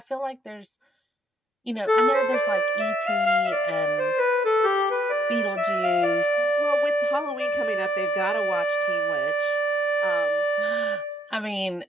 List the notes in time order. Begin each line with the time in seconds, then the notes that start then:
1.88 A4
2.14 C5
2.33 D5
2.80 E5
3.06 F5
3.26 F5
3.45 E5
3.52 D5
3.71 D5
3.99 C5
4.18 B4
4.45 A4
4.64 G4
4.91 B4
5.10 D5
5.57 E5
5.83 F5
6.03 D5
7.39 D5